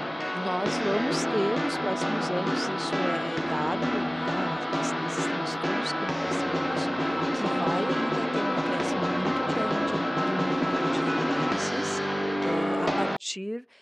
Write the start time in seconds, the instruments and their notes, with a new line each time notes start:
Already playing: clean electric guitar B2 A3 D#4
0.04 overdriven electric guitar B2 F#3
0.12 overdriven electric guitar B2 F#3
0.20 overdriven electric guitar B2 F#3, clean electric guitar F#4, ride
0.28 overdriven electric guitar B2 F#3
0.35 overdriven electric guitar B2 F#3
0.43 overdriven electric guitar B2 F#3
0.51 overdriven electric guitar B2 F#3
0.59 overdriven electric guitar B2 F#3
0.66 fingered electric bass E2, clean electric guitar E2, overdriven electric guitar E3 B3, kick, snare, crash
0.74 overdriven electric guitar E3 B3
0.82 overdriven electric guitar E3 B3
0.89 overdriven electric guitar E3 B3
0.97 overdriven electric guitar E3 B3
1.05 overdriven electric guitar E3 B3
1.11 overdriven electric guitar E3 B3, clean electric guitar G3, snare, ride
1.20 overdriven electric guitar E3 B3
1.29 overdriven electric guitar E3 B3
1.35 overdriven electric guitar E3 B3
1.43 overdriven electric guitar E3 B3
1.52 overdriven electric guitar E3 B3
1.56 overdriven electric guitar E3 B3, clean electric guitar D4, snare, ride
1.66 overdriven electric guitar E3 B3
1.75 overdriven electric guitar E3 B3
1.82 overdriven electric guitar E3 B3
1.90 overdriven electric guitar E3 B3
1.97 overdriven electric guitar E3 B3
2.01 fingered electric bass E3, overdriven electric guitar E3, clean electric guitar G3, snare, ride
2.06 overdriven electric guitar B3
2.13 overdriven electric guitar E3 B3
2.21 overdriven electric guitar E3 B3
2.29 overdriven electric guitar E3 B3
2.37 overdriven electric guitar E3 B3
2.43 overdriven electric guitar E3 B3, snare, ride
2.47 clean electric guitar D4
2.53 overdriven electric guitar E3 B3
2.59 overdriven electric guitar E3 B3
2.67 overdriven electric guitar E3 B3
2.75 overdriven electric guitar E3 B3
2.82 overdriven electric guitar E3 B3
2.91 overdriven electric guitar E3 B3, clean electric guitar E4, snare, ride
2.98 overdriven electric guitar E3 B3
3.05 overdriven electric guitar E3 B3
3.12 overdriven electric guitar E3 B3
3.21 overdriven electric guitar E3 B3
3.28 overdriven electric guitar E3 B3
3.37 clean electric guitar E2, fingered electric bass E2, overdriven electric guitar E3 B3, kick, snare, ride
3.45 overdriven electric guitar E3 B3
3.53 overdriven electric guitar E3 B3
3.61 overdriven electric guitar E3 B3
3.68 overdriven electric guitar E3 B3
3.75 overdriven electric guitar E3 B3
3.82 overdriven electric guitar E3 B3, clean electric guitar G3, snare, ride
3.91 overdriven electric guitar E3 B3
3.99 overdriven electric guitar E3 B3
4.07 overdriven electric guitar E3 B3
4.16 overdriven electric guitar E3 B3
4.23 overdriven electric guitar E3 B3
4.28 overdriven electric guitar E3 B3, clean electric guitar D4, kick, snare, ride
4.38 overdriven electric guitar E3 B3
4.46 overdriven electric guitar E3 B3
4.55 overdriven electric guitar E3 B3
4.61 overdriven electric guitar E3 B3
4.69 overdriven electric guitar E3 B3, clean electric guitar G3, snare, ride
4.73 fingered electric bass E3
4.78 overdriven electric guitar E3 B3
4.85 overdriven electric guitar E3 B3
4.92 overdriven electric guitar E3 B3
5.00 overdriven electric guitar E3 B3
5.08 overdriven electric guitar E3 B3
5.17 overdriven electric guitar E3 B3, clean electric guitar D4, snare, ride
5.23 overdriven electric guitar E3 B3
5.31 overdriven electric guitar E3 B3
5.39 overdriven electric guitar E3 B3
5.47 overdriven electric guitar E3 B3
5.54 overdriven electric guitar E3 B3
5.63 overdriven electric guitar E3 B3, clean electric guitar E4, snare, ride
5.70 overdriven electric guitar E3 B3
5.78 overdriven electric guitar E3 B3
5.85 overdriven electric guitar E3 B3
5.94 overdriven electric guitar E3 B3
6.01 overdriven electric guitar E3 B3
6.08 fingered electric bass F#2, clean electric guitar F#3, overdriven electric guitar F#3 C4, kick, snare, crash
6.17 overdriven electric guitar F#3 C4
6.24 overdriven electric guitar F#3 C4
6.31 overdriven electric guitar F#3 C4, snare
6.40 overdriven electric guitar F#3 C4
6.47 overdriven electric guitar F#3 C4
6.54 overdriven electric guitar F#3 C4, clean electric guitar C4, snare
6.62 overdriven electric guitar F#3 C4
6.70 overdriven electric guitar F#3 C4
6.76 overdriven electric guitar F#3 C4, snare
6.86 overdriven electric guitar F#3 C4
6.93 overdriven electric guitar F#3 C4
6.99 overdriven electric guitar F#3 C4, clean electric guitar E4, snare
7.09 overdriven electric guitar F#3 C4
7.17 overdriven electric guitar F#3 C4
7.22 overdriven electric guitar F#3 C4, snare
7.31 overdriven electric guitar F#3 C4
7.39 overdriven electric guitar F#3 C4
7.44 fingered electric bass F#3, overdriven electric guitar F#3, clean electric guitar C4, snare
7.49 overdriven electric guitar C4
7.55 overdriven electric guitar F#3 C4
7.62 overdriven electric guitar F#3 C4
7.67 overdriven electric guitar F#3, snare
7.71 overdriven electric guitar C4
7.78 overdriven electric guitar F#3 C4
7.85 overdriven electric guitar F#3 C4, snare
7.90 overdriven electric guitar F#3, clean electric guitar E4
7.95 overdriven electric guitar C4
8.01 overdriven electric guitar F#3 C4
8.09 overdriven electric guitar F#3 C4, snare
8.16 overdriven electric guitar F#3 C4
8.24 overdriven electric guitar F#3 C4
8.32 overdriven electric guitar F#3 C4, snare
8.36 overdriven electric guitar F#3, clean electric guitar B4
8.41 overdriven electric guitar C4
8.47 overdriven electric guitar F#3 C4
8.54 overdriven electric guitar F#3 C4, snare
8.63 overdriven electric guitar F#3 C4
8.71 overdriven electric guitar F#3 C4
8.79 fingered electric bass F#2, overdriven electric guitar F#3 C4, clean electric guitar F#3, kick, snare
8.87 overdriven electric guitar F#3 C4
8.95 overdriven electric guitar F#3 C4
9.02 overdriven electric guitar F#3 C4, snare
9.10 overdriven electric guitar F#3 C4
9.18 overdriven electric guitar F#3 C4
9.25 overdriven electric guitar F#3 C4, clean electric guitar C4, snare
9.34 overdriven electric guitar F#3 C4
9.42 overdriven electric guitar F#3 C4
9.48 overdriven electric guitar F#3 C4, snare
9.57 overdriven electric guitar F#3 C4
9.65 overdriven electric guitar F#3 C4
9.71 overdriven electric guitar F#3 C4, clean electric guitar E4, kick, snare
9.80 overdriven electric guitar F#3 C4
9.88 overdriven electric guitar F#3 C4
9.94 overdriven electric guitar F#3 C4, snare
10.03 overdriven electric guitar F#3 C4
10.12 overdriven electric guitar F#3 C4
10.16 fingered electric bass F#3, overdriven electric guitar F#3, clean electric guitar C4, snare
10.21 overdriven electric guitar C4
10.27 overdriven electric guitar F#3 C4
10.35 overdriven electric guitar F#3 C4, snare
10.42 overdriven electric guitar F#3 C4
10.50 overdriven electric guitar F#3 C4, snare
10.58 overdriven electric guitar F#3 C4, clean electric guitar E4, snare
10.66 overdriven electric guitar F#3 C4
10.73 overdriven electric guitar F#3 C4, snare
10.82 overdriven electric guitar F#3 C4, snare
10.89 overdriven electric guitar F#3 C4
10.96 overdriven electric guitar F#3 C4, snare
11.05 overdriven electric guitar F#3 C4, clean electric guitar B4, snare
11.13 overdriven electric guitar F#3 C4
11.18 overdriven electric guitar F#3 C4, snare
11.28 overdriven electric guitar F#3 C4, snare
11.36 overdriven electric guitar F#3 C4
11.40 overdriven electric guitar F#3 C4, snare
11.51 overdriven electric guitar G2 D3 G3 B3 D4, clean electric guitar G2, fingered electric bass G2, kick, crash
11.97 clean electric guitar D3, ride
12.42 clean electric guitar E3, ride
12.86 overdriven electric guitar G2 D3 G3 B3 D4, fingered electric bass G2, clean electric guitar G3, snare, ride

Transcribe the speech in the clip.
nós vamos ter nos próximos anos, isso é, é dado, né, existem estudos que mostram isso, que vai ainda ter um acréscimo muito grande do número de violências uh, a partir